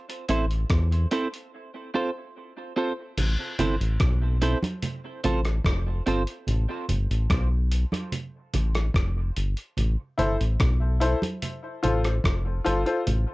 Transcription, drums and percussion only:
0.10 closed hi-hat
0.29 closed hi-hat
0.51 closed hi-hat
0.70 kick, cross-stick, closed hi-hat
0.92 closed hi-hat
1.11 closed hi-hat
1.34 closed hi-hat
3.18 closed hi-hat, crash, low conga
3.59 closed hi-hat, low conga
3.81 closed hi-hat
4.00 kick, cross-stick, closed hi-hat
4.42 closed hi-hat
4.62 closed hi-hat, high conga
4.82 closed hi-hat, low conga
5.24 closed hi-hat, low conga
5.45 cross-stick, closed hi-hat
5.65 kick, cross-stick, closed hi-hat
6.07 closed hi-hat
6.27 closed hi-hat
6.47 closed hi-hat, low conga
6.89 closed hi-hat, low conga
7.11 closed hi-hat
7.30 kick, cross-stick, closed hi-hat
7.72 closed hi-hat
7.92 closed hi-hat, high conga
8.12 closed hi-hat, low conga
8.54 closed hi-hat, low conga
8.75 cross-stick, closed hi-hat
8.94 kick, cross-stick, closed hi-hat
9.37 closed hi-hat
9.57 closed hi-hat
9.77 closed hi-hat, low conga
10.19 closed hi-hat, low conga
10.41 closed hi-hat
10.60 kick, cross-stick, closed hi-hat
11.01 closed hi-hat
11.22 closed hi-hat, high conga
11.42 closed hi-hat, low conga
11.83 closed hi-hat, low conga
12.04 cross-stick, closed hi-hat
12.24 kick, cross-stick, closed hi-hat
12.66 closed hi-hat
12.86 closed hi-hat
13.07 closed hi-hat, low conga

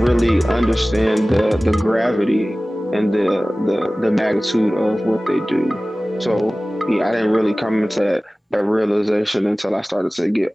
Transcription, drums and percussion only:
0.07 kick
0.19 closed hi-hat
0.29 high woodblock
0.41 closed hi-hat
0.51 cross-stick
0.63 high woodblock
0.73 closed hi-hat
0.95 closed hi-hat
1.07 cross-stick
1.17 closed hi-hat
1.29 kick
1.32 kick
1.34 kick
1.36 kick, cross-stick
1.51 kick, closed hi-hat
1.61 closed hi-hat
1.73 closed hi-hat, high woodblock
1.78 closed hi-hat
2.05 high woodblock
3.28 high woodblock
3.82 high woodblock
5.26 high woodblock
5.71 high woodblock
6.81 high woodblock
7.35 high woodblock

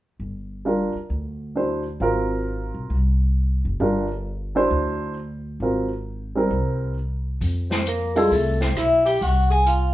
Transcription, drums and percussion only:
7.41 kick, open hi-hat
7.71 snare
7.87 closed hi-hat
8.16 open hi-hat
8.32 kick, open hi-hat
8.61 snare
8.77 cross-stick, closed hi-hat
9.06 open hi-hat
9.22 kick, open hi-hat
9.67 closed hi-hat

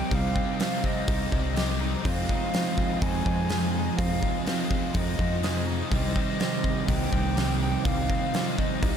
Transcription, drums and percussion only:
0.11 kick, open hi-hat
0.36 kick
0.60 snare, open hi-hat
0.84 kick
1.08 kick, open hi-hat
1.32 kick
1.56 snare, open hi-hat
2.05 kick, open hi-hat
2.29 kick
2.54 snare, open hi-hat
2.78 kick
3.02 kick, open hi-hat
3.26 kick
3.49 snare, open hi-hat
3.99 kick, open hi-hat
4.23 kick
4.47 snare, open hi-hat
4.71 kick
4.94 kick, open hi-hat
5.19 kick
5.43 snare, open hi-hat
5.91 kick, open hi-hat
6.16 kick
6.40 snare, open hi-hat
6.64 kick
6.88 kick, open hi-hat
7.13 kick
7.37 snare, open hi-hat
7.85 kick, open hi-hat
8.10 kick
8.34 snare, open hi-hat
8.58 kick
8.83 kick, open hi-hat

